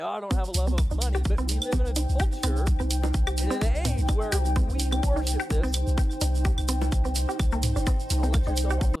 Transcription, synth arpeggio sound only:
0.31 0.36 C4 loud
0.67 0.70 C4 medium
0.91 0.95 D#4 medium
1.15 1.17 G4 loud
1.38 1.43 C4 loud
1.73 1.76 C4 medium
1.96 2.02 D#4 medium
2.20 2.22 G4 loud
2.43 2.49 C4 loud
2.80 2.83 C4 medium
3.03 3.08 D#4 medium
3.27 3.29 G4 loud
3.51 3.55 C4 loud
3.85 3.89 C4 medium
4.09 4.14 D#4 medium
4.32 4.34 G4 loud
4.56 4.61 C4 loud
4.92 4.95 C4 medium
5.16 5.21 D#4 medium
5.40 5.42 G4 loud
5.63 5.68 C4 loud
5.98 6.01 C4 medium
6.21 6.27 D#4 medium
6.45 6.47 G4 medium
6.69 6.74 C4 loud
7.05 7.08 C4 medium
7.29 7.32 G4 medium
7.52 7.55 A#3 loud
7.76 7.78 D4 medium
7.87 7.92 C4 loud
8.23 8.26 C4 medium
8.47 8.51 D#4 medium
8.70 8.72 G4 loud

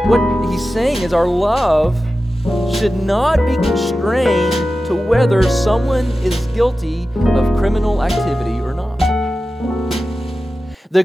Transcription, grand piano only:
0.06 1.84 G#3 medium
0.06 1.84 B3 medium
0.06 1.85 D#4 medium
0.06 1.85 G4 medium
0.13 1.84 D#5 medium
0.13 1.84 B5 medium
2.45 3.56 F#3 soft
2.45 3.60 G#3 soft
2.45 3.64 D5 soft
2.49 3.64 F4 medium
3.38 3.63 D#4 medium
3.38 3.62 B4 medium
3.58 7.18 F#3 medium
3.58 7.14 G#3 medium
3.65 5.16 C#4 soft
3.65 5.45 F4 medium
3.65 4.27 A#4 medium
4.26 5.11 D#4 medium
4.26 5.10 B4 loud
5.15 5.41 C#4 medium
5.15 5.43 A#4 medium
5.45 6.91 F4 medium
5.45 6.90 C#5 medium
7.16 8.98 G#3 medium
7.16 9.00 B3 soft
7.23 9.02 D#4 soft
7.23 9.03 F4 medium
7.23 8.15 D#5 medium
7.28 8.09 G#4 medium
8.11 8.97 F5 medium
8.17 9.00 G#4 medium
9.01 10.50 F#5 medium
9.09 9.69 A4 medium
9.60 10.75 A#3 soft
9.64 10.75 C4 soft
9.64 10.75 F#4 soft
9.70 10.75 A4 soft

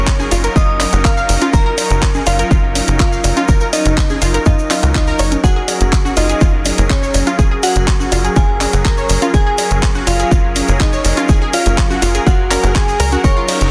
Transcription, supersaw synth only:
0.00 5.40 F#3 medium
0.00 5.40 C#4 medium
0.00 5.40 D#4 medium
0.00 5.40 A#4 medium
5.44 13.20 G#4 medium

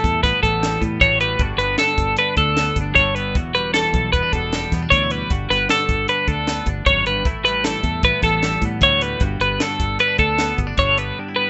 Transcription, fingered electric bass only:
0.04 0.21 E2 medium
0.24 0.32 A1 medium
0.43 0.76 A1 medium
0.81 0.98 A2 medium
1.01 1.34 A1 medium
1.39 1.56 G1 medium
1.57 1.75 G1 medium
1.98 2.15 G1 medium
2.37 2.70 D2 medium
2.76 2.93 G1 medium
2.96 3.35 G1 medium
3.35 3.85 E1 medium
3.93 4.10 B1 medium
4.13 4.22 E1 medium
4.33 4.66 E1 medium
4.72 4.88 E2 medium
4.91 5.24 D2 medium
5.31 5.47 G1 medium
5.50 5.67 G1 medium
5.89 6.05 G1 medium
6.27 6.61 D2 medium
6.66 6.83 G1 medium
6.86 7.25 G#1 medium
7.25 7.75 A1 medium
7.83 8.00 E2 medium
8.03 8.12 A1 medium
8.23 8.56 A1 medium
8.61 8.79 A2 medium
8.81 9.14 D2 medium
9.21 9.37 G1 medium
9.40 9.57 G1 medium
9.80 9.97 G1 medium
10.19 10.52 D2 medium
10.58 10.75 G1 medium
10.77 11.11 G1 medium

